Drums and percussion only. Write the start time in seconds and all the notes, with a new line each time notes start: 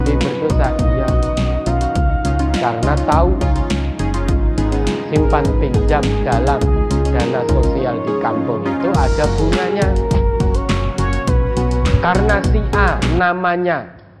0.06 closed hi-hat
0.21 snare, closed hi-hat
0.50 kick, closed hi-hat
0.64 closed hi-hat
0.79 kick, closed hi-hat
1.08 kick, closed hi-hat
1.23 closed hi-hat
1.37 snare, closed hi-hat
1.66 closed hi-hat
1.81 closed hi-hat
1.95 kick, closed hi-hat
2.25 closed hi-hat
2.39 closed hi-hat
2.54 snare, closed hi-hat
2.83 closed hi-hat
2.97 closed hi-hat
3.12 kick, closed hi-hat
3.41 kick, closed hi-hat
3.56 closed hi-hat
3.70 snare, closed hi-hat
3.99 closed hi-hat
4.14 closed hi-hat
4.28 kick, closed hi-hat
4.58 closed hi-hat
4.72 closed hi-hat
4.87 snare, closed hi-hat
5.16 kick, closed hi-hat
5.30 closed hi-hat
5.45 kick, closed hi-hat
5.74 kick, closed hi-hat
5.89 closed hi-hat
6.03 snare, closed hi-hat
6.32 closed hi-hat
6.47 closed hi-hat
6.61 kick, closed hi-hat
6.91 closed hi-hat
7.05 closed hi-hat
7.20 snare, closed hi-hat
7.49 kick, closed hi-hat
7.63 closed hi-hat
8.94 kick, closed hi-hat, crash
9.24 closed hi-hat
9.38 closed hi-hat
9.53 snare, clap, closed hi-hat
9.82 kick, closed hi-hat
9.96 closed hi-hat
10.11 kick, closed hi-hat
10.40 kick, closed hi-hat
10.55 closed hi-hat
10.69 snare, clap, closed hi-hat
10.98 closed hi-hat
11.13 closed hi-hat
11.27 kick, closed hi-hat
11.57 closed hi-hat
11.71 closed hi-hat
11.86 snare, clap, closed hi-hat
12.15 closed hi-hat
12.29 closed hi-hat
12.44 kick, closed hi-hat
12.73 kick, closed hi-hat
12.88 closed hi-hat
13.02 snare, clap, closed hi-hat